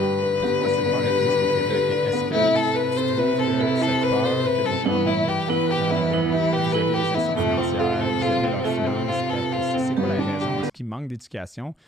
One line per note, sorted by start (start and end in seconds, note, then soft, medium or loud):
0.00 2.29 G2 medium
0.00 2.30 D3 medium
0.00 0.35 G4 medium
0.00 2.29 B4 medium
0.00 0.13 G5 medium
0.23 0.56 B4 medium
0.42 0.77 B3 medium
0.42 0.55 G4 loud
0.64 0.99 B4 medium
0.64 0.77 D5 medium
0.85 1.19 B3 medium
0.85 0.98 D5 medium
1.06 1.19 G4 loud
1.06 1.40 B4 medium
1.28 1.62 G4 medium
1.28 1.41 B4 medium
1.50 1.62 B4 medium
1.50 1.83 B4 medium
1.70 1.83 G4 loud
1.70 1.91 A4 medium
1.92 2.25 B4 medium
1.92 2.04 D5 medium
2.13 2.34 B3 medium
2.33 4.83 A2 medium
2.33 4.89 C3 loud
2.33 2.57 E4 medium
2.33 2.46 A4 loud
2.54 2.88 E4 medium
2.54 2.77 A4 medium
2.54 2.68 A5 medium
2.75 3.09 B4 medium
2.75 2.98 B4 medium
2.96 3.30 C4 medium
2.96 3.10 A4 loud
2.96 3.20 C5 medium
3.17 3.51 B4 medium
3.17 3.40 B4 medium
3.17 3.31 E5 medium
3.38 3.72 C4 medium
3.38 3.63 A4 medium
3.38 3.52 E5 medium
3.59 3.83 E4 medium
3.59 3.73 A4 loud
3.59 3.93 B4 medium
3.80 4.14 E4 medium
3.80 4.05 A4 medium
3.80 3.95 C5 medium
4.01 4.26 B4 medium
4.01 4.36 C5 medium
4.01 4.15 C5 medium
4.23 4.36 A4 loud
4.23 4.44 B4 medium
4.23 4.48 C5 medium
4.43 4.67 B4 medium
4.43 4.77 C5 medium
4.43 4.57 E5 medium
4.64 4.86 C4 medium
4.64 4.87 A4 medium
4.86 7.34 G2 medium
4.86 7.38 E3 medium
4.86 5.08 B3 medium
4.86 4.99 E4 loud
5.06 5.40 E4 medium
5.06 5.30 E4 medium
5.06 5.20 E5 medium
5.27 5.50 G4 medium
5.27 5.62 B4 medium
5.48 5.83 B3 medium
5.48 5.62 E4 loud
5.48 5.72 B4 medium
5.69 5.92 G4 medium
5.69 6.03 B4 medium
5.69 5.84 B4 medium
5.90 6.24 B3 medium
5.90 6.13 E4 medium
5.90 6.05 B4 medium
6.11 6.33 B3 medium
6.11 6.26 E4 loud
6.11 6.45 B4 medium
6.32 6.54 E4 medium
6.32 6.66 E4 medium
6.32 6.46 G4 medium
6.53 6.74 G4 medium
6.53 6.67 G4 medium
6.53 6.87 B4 medium
6.72 6.87 E4 loud
6.72 6.96 A4 medium
6.72 6.95 B4 medium
6.94 7.16 G4 medium
6.94 7.29 B4 medium
6.94 7.08 B4 medium
7.15 7.38 B3 medium
7.15 7.36 E4 medium
7.37 9.93 F2 medium
7.37 9.99 C3 medium
7.37 7.59 A3 medium
7.37 7.50 F4 loud
7.58 7.81 C4 medium
7.58 7.93 F4 medium
7.58 7.72 F5 medium
7.79 8.01 F4 medium
7.79 8.14 A4 medium
8.00 8.35 C4 medium
8.00 8.14 F4 medium
8.00 8.23 A4 medium
8.22 8.45 F4 medium
8.22 8.57 A4 medium
8.22 8.35 C5 medium
8.44 8.78 C4 medium
8.44 8.66 C4 medium
8.44 8.57 C5 medium
8.64 8.88 A3 medium
8.64 8.77 F4 medium
8.64 9.00 A4 medium
8.86 9.10 C4 medium
8.86 9.22 F4 medium
8.86 9.00 A4 medium
9.08 9.31 F4 medium
9.08 9.21 A4 medium
9.08 9.44 C5 medium
9.29 9.43 F4 medium
9.29 9.54 A4 medium
9.29 9.53 B4 medium
9.52 9.75 F4 medium
9.52 9.66 C5 medium
9.52 9.88 C5 medium
9.74 9.96 C4 medium
9.74 9.97 C4 medium
9.97 10.70 G2 medium
9.97 10.70 D3 medium
9.97 10.21 B3 medium
9.97 10.10 G4 medium
10.19 10.54 D4 medium
10.19 10.42 D4 medium
10.19 10.32 G5 medium
10.41 10.70 G4 medium
10.41 10.64 G4 medium
10.63 10.70 B3 soft
10.63 10.70 G4 medium
10.63 10.70 B4 medium